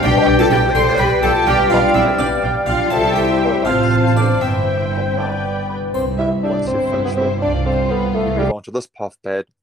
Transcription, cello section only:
0.03 0.39 G4 loud
0.40 0.52 A4 medium
0.51 0.75 G4 loud
0.75 0.99 C5 loud
0.99 1.23 B4 loud
1.22 1.30 A4 loud
1.47 1.70 G4 loud
1.70 1.94 F4 medium
1.95 2.03 E4 medium
2.19 2.27 D4 medium
2.67 2.90 F4 medium
2.92 3.17 A4 loud
3.17 3.66 G4 medium
3.66 4.15 F4 medium
4.16 4.24 D4 medium
4.42 5.17 E4 medium
5.94 6.56 C2 medium
6.67 7.29 G2 medium
7.41 8.02 C2 medium
8.15 8.51 C2 medium

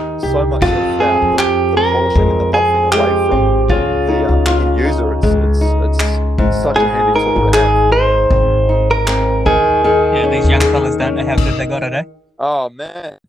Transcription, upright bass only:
0.00 0.19 D#2 medium
0.23 0.59 C2 medium
0.62 1.17 F2 medium
1.22 2.12 F2 medium
2.16 3.27 F2 medium
3.31 3.67 G#1 medium
3.69 4.25 C#2 medium
4.29 5.19 C#2 medium
5.23 6.35 C#2 loud
6.38 7.32 G#1 medium
7.36 8.26 G#1 medium
8.30 9.42 G#1 medium
9.46 10.40 D#2 medium
10.44 11.34 D#2 medium

